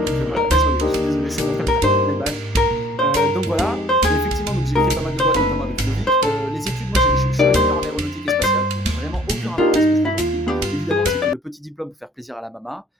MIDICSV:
0, 0, Header, 1, 6, 480
1, 0, Start_track
1, 0, Key_signature, -3, "minor"
1, 0, Tempo, 439560
1, 66, Time_signature, 4, 2, 24, 8
1, 12375, End_track
2, 0, Start_track
2, 0, Title_t, "Hollow-body jazz guitar"
2, 0, Program_c, 0, 26
2, 398, Note_on_c, 0, 70, 67
2, 550, Note_off_c, 0, 70, 0
2, 561, Note_on_c, 0, 72, 76
2, 1001, Note_off_c, 0, 72, 0
2, 1838, Note_on_c, 0, 70, 69
2, 1991, Note_off_c, 0, 70, 0
2, 2007, Note_on_c, 0, 72, 72
2, 2445, Note_off_c, 0, 72, 0
2, 2807, Note_on_c, 0, 70, 77
2, 3242, Note_off_c, 0, 70, 0
2, 3264, Note_on_c, 0, 72, 75
2, 3424, Note_off_c, 0, 72, 0
2, 3457, Note_on_c, 0, 70, 73
2, 4194, Note_off_c, 0, 70, 0
2, 4248, Note_on_c, 0, 72, 86
2, 4398, Note_off_c, 0, 72, 0
2, 4419, Note_on_c, 0, 68, 64
2, 5155, Note_off_c, 0, 68, 0
2, 5192, Note_on_c, 0, 70, 76
2, 5635, Note_off_c, 0, 70, 0
2, 5677, Note_on_c, 0, 72, 78
2, 5832, Note_off_c, 0, 72, 0
2, 5858, Note_on_c, 0, 71, 64
2, 6594, Note_off_c, 0, 71, 0
2, 6629, Note_on_c, 0, 72, 91
2, 6788, Note_off_c, 0, 72, 0
2, 6803, Note_on_c, 0, 69, 54
2, 7547, Note_off_c, 0, 69, 0
2, 7602, Note_on_c, 0, 72, 82
2, 8040, Note_off_c, 0, 72, 0
2, 8074, Note_on_c, 0, 74, 96
2, 8231, Note_off_c, 0, 74, 0
2, 8251, Note_on_c, 0, 72, 65
2, 8990, Note_off_c, 0, 72, 0
2, 9040, Note_on_c, 0, 74, 79
2, 9194, Note_off_c, 0, 74, 0
2, 9213, Note_on_c, 0, 72, 70
2, 9951, Note_off_c, 0, 72, 0
2, 10462, Note_on_c, 0, 65, 71
2, 10623, Note_off_c, 0, 65, 0
2, 10654, Note_on_c, 0, 63, 59
2, 10946, Note_off_c, 0, 63, 0
2, 10977, Note_on_c, 0, 64, 59
2, 11128, Note_off_c, 0, 64, 0
2, 11128, Note_on_c, 0, 65, 68
2, 11441, Note_off_c, 0, 65, 0
2, 11441, Note_on_c, 0, 67, 84
2, 11604, Note_off_c, 0, 67, 0
2, 11604, Note_on_c, 0, 65, 56
2, 11900, Note_off_c, 0, 65, 0
2, 11911, Note_on_c, 0, 68, 72
2, 12067, Note_off_c, 0, 68, 0
2, 12082, Note_on_c, 0, 71, 72
2, 12230, Note_off_c, 0, 71, 0
2, 12253, Note_on_c, 0, 74, 72
2, 12375, Note_off_c, 0, 74, 0
2, 12375, End_track
3, 0, Start_track
3, 0, Title_t, "Grand piano"
3, 0, Program_c, 1, 0
3, 0, Note_on_c, 1, 58, 66
3, 0, Note_on_c, 1, 62, 57
3, 0, Note_on_c, 1, 63, 63
3, 0, Note_on_c, 1, 70, 72
3, 520, Note_off_c, 1, 58, 0
3, 520, Note_off_c, 1, 62, 0
3, 522, Note_off_c, 1, 63, 0
3, 522, Note_off_c, 1, 70, 0
3, 878, Note_on_c, 1, 58, 60
3, 881, Note_on_c, 1, 63, 64
3, 883, Note_on_c, 1, 62, 54
3, 888, Note_on_c, 1, 67, 68
3, 1483, Note_off_c, 1, 58, 0
3, 1484, Note_off_c, 1, 63, 0
3, 1485, Note_off_c, 1, 62, 0
3, 1487, Note_off_c, 1, 67, 0
3, 1510, Note_on_c, 1, 58, 55
3, 1517, Note_on_c, 1, 62, 51
3, 1519, Note_on_c, 1, 63, 52
3, 1521, Note_on_c, 1, 67, 59
3, 1791, Note_off_c, 1, 58, 0
3, 1794, Note_off_c, 1, 62, 0
3, 1795, Note_off_c, 1, 63, 0
3, 1796, Note_off_c, 1, 67, 0
3, 1986, Note_on_c, 1, 58, 57
3, 1990, Note_on_c, 1, 62, 45
3, 1991, Note_on_c, 1, 63, 43
3, 1994, Note_on_c, 1, 67, 56
3, 3328, Note_off_c, 1, 58, 0
3, 3330, Note_off_c, 1, 62, 0
3, 3331, Note_off_c, 1, 63, 0
3, 3332, Note_off_c, 1, 67, 0
3, 3912, Note_on_c, 1, 56, 49
3, 3919, Note_on_c, 1, 60, 39
3, 3920, Note_on_c, 1, 63, 44
3, 3929, Note_on_c, 1, 67, 48
3, 4193, Note_off_c, 1, 56, 0
3, 4196, Note_off_c, 1, 60, 0
3, 4197, Note_off_c, 1, 63, 0
3, 4202, Note_off_c, 1, 67, 0
3, 5204, Note_on_c, 1, 56, 62
3, 5205, Note_on_c, 1, 60, 50
3, 5207, Note_on_c, 1, 63, 56
3, 5212, Note_on_c, 1, 68, 69
3, 5344, Note_off_c, 1, 56, 0
3, 5344, Note_off_c, 1, 60, 0
3, 5345, Note_off_c, 1, 63, 0
3, 5348, Note_off_c, 1, 68, 0
3, 5837, Note_on_c, 1, 60, 43
3, 5840, Note_on_c, 1, 57, 50
3, 5849, Note_on_c, 1, 63, 40
3, 5851, Note_on_c, 1, 69, 52
3, 7174, Note_off_c, 1, 60, 0
3, 7176, Note_off_c, 1, 57, 0
3, 7181, Note_off_c, 1, 63, 0
3, 7182, Note_off_c, 1, 69, 0
3, 8067, Note_on_c, 1, 58, 70
3, 8072, Note_on_c, 1, 63, 57
3, 8074, Note_on_c, 1, 62, 63
3, 8076, Note_on_c, 1, 67, 76
3, 8678, Note_off_c, 1, 58, 0
3, 8681, Note_off_c, 1, 63, 0
3, 8682, Note_off_c, 1, 62, 0
3, 8683, Note_off_c, 1, 67, 0
3, 10465, Note_on_c, 1, 58, 70
3, 10473, Note_on_c, 1, 63, 62
3, 10476, Note_on_c, 1, 62, 62
3, 10477, Note_on_c, 1, 67, 78
3, 10614, Note_off_c, 1, 58, 0
3, 10617, Note_off_c, 1, 63, 0
3, 10619, Note_off_c, 1, 62, 0
3, 10619, Note_off_c, 1, 67, 0
3, 11427, Note_on_c, 1, 59, 58
3, 11431, Note_on_c, 1, 62, 54
3, 11441, Note_on_c, 1, 67, 68
3, 11443, Note_on_c, 1, 65, 57
3, 11573, Note_off_c, 1, 59, 0
3, 11576, Note_off_c, 1, 62, 0
3, 11581, Note_off_c, 1, 67, 0
3, 11582, Note_off_c, 1, 65, 0
3, 12375, End_track
4, 0, Start_track
4, 0, Title_t, "Upright bass"
4, 0, Program_c, 2, 32
4, 66, Note_on_c, 2, 36, 75
4, 225, Note_off_c, 2, 36, 0
4, 225, Note_on_c, 2, 34, 51
4, 369, Note_off_c, 2, 34, 0
4, 376, Note_on_c, 2, 31, 61
4, 529, Note_off_c, 2, 31, 0
4, 548, Note_on_c, 2, 38, 92
4, 1013, Note_off_c, 2, 38, 0
4, 1025, Note_on_c, 2, 39, 81
4, 1491, Note_off_c, 2, 39, 0
4, 1504, Note_on_c, 2, 46, 72
4, 1971, Note_off_c, 2, 46, 0
4, 1986, Note_on_c, 2, 43, 70
4, 2453, Note_off_c, 2, 43, 0
4, 2466, Note_on_c, 2, 44, 82
4, 2933, Note_off_c, 2, 44, 0
4, 2949, Note_on_c, 2, 46, 68
4, 3415, Note_off_c, 2, 46, 0
4, 3434, Note_on_c, 2, 43, 70
4, 3897, Note_off_c, 2, 43, 0
4, 3910, Note_on_c, 2, 41, 74
4, 4376, Note_off_c, 2, 41, 0
4, 4391, Note_on_c, 2, 39, 90
4, 4856, Note_off_c, 2, 39, 0
4, 4876, Note_on_c, 2, 36, 73
4, 5339, Note_off_c, 2, 36, 0
4, 5356, Note_on_c, 2, 29, 76
4, 5819, Note_off_c, 2, 29, 0
4, 5834, Note_on_c, 2, 30, 69
4, 6298, Note_off_c, 2, 30, 0
4, 6312, Note_on_c, 2, 32, 83
4, 6603, Note_off_c, 2, 32, 0
4, 6791, Note_on_c, 2, 33, 75
4, 7257, Note_off_c, 2, 33, 0
4, 7272, Note_on_c, 2, 35, 85
4, 7737, Note_off_c, 2, 35, 0
4, 7742, Note_on_c, 2, 36, 81
4, 8212, Note_off_c, 2, 36, 0
4, 8231, Note_on_c, 2, 39, 90
4, 8523, Note_off_c, 2, 39, 0
4, 8705, Note_on_c, 2, 41, 73
4, 9173, Note_off_c, 2, 41, 0
4, 9188, Note_on_c, 2, 43, 83
4, 9654, Note_off_c, 2, 43, 0
4, 9664, Note_on_c, 2, 39, 71
4, 10132, Note_off_c, 2, 39, 0
4, 10147, Note_on_c, 2, 46, 86
4, 10439, Note_off_c, 2, 46, 0
4, 10627, Note_on_c, 2, 43, 67
4, 11093, Note_off_c, 2, 43, 0
4, 11108, Note_on_c, 2, 39, 86
4, 11573, Note_off_c, 2, 39, 0
4, 11591, Note_on_c, 2, 43, 74
4, 12054, Note_off_c, 2, 43, 0
4, 12067, Note_on_c, 2, 41, 87
4, 12375, Note_off_c, 2, 41, 0
4, 12375, End_track
5, 0, Start_track
5, 0, Title_t, "Muted upright bass strokes"
5, 8538, Note_on_c, 9, 29, 41
5, 8647, Note_off_c, 9, 29, 0
5, 10453, Note_on_c, 9, 29, 37
5, 10562, Note_off_c, 9, 29, 0
5, 12375, End_track
6, 0, Start_track
6, 0, Title_t, "Drums"
6, 72, Note_on_c, 9, 36, 26
6, 73, Note_on_c, 9, 51, 57
6, 181, Note_off_c, 9, 36, 0
6, 182, Note_off_c, 9, 51, 0
6, 550, Note_on_c, 9, 36, 18
6, 552, Note_on_c, 9, 44, 57
6, 552, Note_on_c, 9, 51, 65
6, 659, Note_off_c, 9, 36, 0
6, 662, Note_off_c, 9, 44, 0
6, 662, Note_off_c, 9, 51, 0
6, 868, Note_on_c, 9, 51, 42
6, 977, Note_off_c, 9, 51, 0
6, 1026, Note_on_c, 9, 51, 55
6, 1030, Note_on_c, 9, 36, 24
6, 1136, Note_off_c, 9, 51, 0
6, 1139, Note_off_c, 9, 36, 0
6, 1506, Note_on_c, 9, 44, 56
6, 1506, Note_on_c, 9, 51, 56
6, 1510, Note_on_c, 9, 36, 24
6, 1616, Note_off_c, 9, 44, 0
6, 1616, Note_off_c, 9, 51, 0
6, 1619, Note_off_c, 9, 36, 0
6, 1820, Note_on_c, 9, 51, 41
6, 1822, Note_on_c, 9, 36, 59
6, 1929, Note_off_c, 9, 51, 0
6, 1932, Note_off_c, 9, 36, 0
6, 1986, Note_on_c, 9, 51, 55
6, 1989, Note_on_c, 9, 36, 23
6, 2095, Note_off_c, 9, 51, 0
6, 2098, Note_off_c, 9, 36, 0
6, 2469, Note_on_c, 9, 44, 59
6, 2469, Note_on_c, 9, 51, 69
6, 2471, Note_on_c, 9, 36, 18
6, 2579, Note_off_c, 9, 44, 0
6, 2579, Note_off_c, 9, 51, 0
6, 2580, Note_off_c, 9, 36, 0
6, 2787, Note_on_c, 9, 36, 77
6, 2787, Note_on_c, 9, 51, 67
6, 2896, Note_off_c, 9, 36, 0
6, 2897, Note_off_c, 9, 51, 0
6, 3428, Note_on_c, 9, 44, 55
6, 3428, Note_on_c, 9, 51, 63
6, 3433, Note_on_c, 9, 36, 22
6, 3538, Note_off_c, 9, 44, 0
6, 3538, Note_off_c, 9, 51, 0
6, 3542, Note_off_c, 9, 36, 0
6, 3746, Note_on_c, 9, 51, 44
6, 3855, Note_off_c, 9, 51, 0
6, 3916, Note_on_c, 9, 36, 25
6, 3916, Note_on_c, 9, 51, 56
6, 4025, Note_off_c, 9, 36, 0
6, 4025, Note_off_c, 9, 51, 0
6, 4395, Note_on_c, 9, 44, 56
6, 4395, Note_on_c, 9, 51, 67
6, 4396, Note_on_c, 9, 36, 24
6, 4397, Note_on_c, 9, 38, 36
6, 4504, Note_off_c, 9, 44, 0
6, 4504, Note_off_c, 9, 51, 0
6, 4505, Note_off_c, 9, 36, 0
6, 4506, Note_off_c, 9, 38, 0
6, 4706, Note_on_c, 9, 51, 43
6, 4710, Note_on_c, 9, 36, 47
6, 4816, Note_off_c, 9, 51, 0
6, 4819, Note_off_c, 9, 36, 0
6, 4877, Note_on_c, 9, 36, 22
6, 4877, Note_on_c, 9, 51, 53
6, 4986, Note_off_c, 9, 36, 0
6, 4986, Note_off_c, 9, 51, 0
6, 5352, Note_on_c, 9, 44, 53
6, 5352, Note_on_c, 9, 51, 59
6, 5357, Note_on_c, 9, 36, 21
6, 5462, Note_off_c, 9, 44, 0
6, 5462, Note_off_c, 9, 51, 0
6, 5466, Note_off_c, 9, 36, 0
6, 5662, Note_on_c, 9, 51, 43
6, 5772, Note_off_c, 9, 51, 0
6, 5833, Note_on_c, 9, 51, 51
6, 5835, Note_on_c, 9, 36, 23
6, 5942, Note_off_c, 9, 51, 0
6, 5945, Note_off_c, 9, 36, 0
6, 6315, Note_on_c, 9, 44, 49
6, 6315, Note_on_c, 9, 51, 65
6, 6316, Note_on_c, 9, 36, 24
6, 6424, Note_off_c, 9, 44, 0
6, 6424, Note_off_c, 9, 51, 0
6, 6425, Note_off_c, 9, 36, 0
6, 6796, Note_on_c, 9, 51, 53
6, 6797, Note_on_c, 9, 36, 19
6, 6906, Note_off_c, 9, 36, 0
6, 6906, Note_off_c, 9, 51, 0
6, 7275, Note_on_c, 9, 36, 21
6, 7276, Note_on_c, 9, 44, 49
6, 7276, Note_on_c, 9, 51, 57
6, 7384, Note_off_c, 9, 36, 0
6, 7385, Note_off_c, 9, 44, 0
6, 7385, Note_off_c, 9, 51, 0
6, 7588, Note_on_c, 9, 36, 78
6, 7589, Note_on_c, 9, 51, 74
6, 7697, Note_off_c, 9, 36, 0
6, 7698, Note_off_c, 9, 51, 0
6, 8232, Note_on_c, 9, 36, 25
6, 8233, Note_on_c, 9, 44, 51
6, 8233, Note_on_c, 9, 51, 64
6, 8342, Note_off_c, 9, 36, 0
6, 8342, Note_off_c, 9, 44, 0
6, 8342, Note_off_c, 9, 51, 0
6, 8547, Note_on_c, 9, 51, 41
6, 8656, Note_off_c, 9, 51, 0
6, 8712, Note_on_c, 9, 36, 18
6, 8719, Note_on_c, 9, 51, 55
6, 8821, Note_off_c, 9, 36, 0
6, 8828, Note_off_c, 9, 51, 0
6, 9191, Note_on_c, 9, 36, 20
6, 9191, Note_on_c, 9, 44, 56
6, 9191, Note_on_c, 9, 51, 62
6, 9300, Note_off_c, 9, 36, 0
6, 9300, Note_off_c, 9, 44, 0
6, 9300, Note_off_c, 9, 51, 0
6, 9506, Note_on_c, 9, 51, 42
6, 9616, Note_off_c, 9, 51, 0
6, 9670, Note_on_c, 9, 36, 22
6, 9671, Note_on_c, 9, 51, 57
6, 9673, Note_on_c, 9, 38, 36
6, 9779, Note_off_c, 9, 36, 0
6, 9781, Note_off_c, 9, 51, 0
6, 9783, Note_off_c, 9, 38, 0
6, 9982, Note_on_c, 9, 36, 51
6, 10092, Note_off_c, 9, 36, 0
6, 10149, Note_on_c, 9, 44, 59
6, 10149, Note_on_c, 9, 51, 63
6, 10150, Note_on_c, 9, 36, 21
6, 10258, Note_off_c, 9, 44, 0
6, 10258, Note_off_c, 9, 51, 0
6, 10259, Note_off_c, 9, 36, 0
6, 10631, Note_on_c, 9, 36, 17
6, 10632, Note_on_c, 9, 51, 56
6, 10740, Note_off_c, 9, 36, 0
6, 10741, Note_off_c, 9, 51, 0
6, 11111, Note_on_c, 9, 36, 21
6, 11114, Note_on_c, 9, 44, 50
6, 11114, Note_on_c, 9, 51, 54
6, 11221, Note_off_c, 9, 36, 0
6, 11223, Note_off_c, 9, 44, 0
6, 11223, Note_off_c, 9, 51, 0
6, 11593, Note_on_c, 9, 36, 23
6, 11597, Note_on_c, 9, 51, 59
6, 11702, Note_off_c, 9, 36, 0
6, 11706, Note_off_c, 9, 51, 0
6, 12072, Note_on_c, 9, 36, 19
6, 12072, Note_on_c, 9, 44, 55
6, 12072, Note_on_c, 9, 51, 64
6, 12181, Note_off_c, 9, 36, 0
6, 12181, Note_off_c, 9, 44, 0
6, 12181, Note_off_c, 9, 51, 0
6, 12375, End_track
0, 0, End_of_file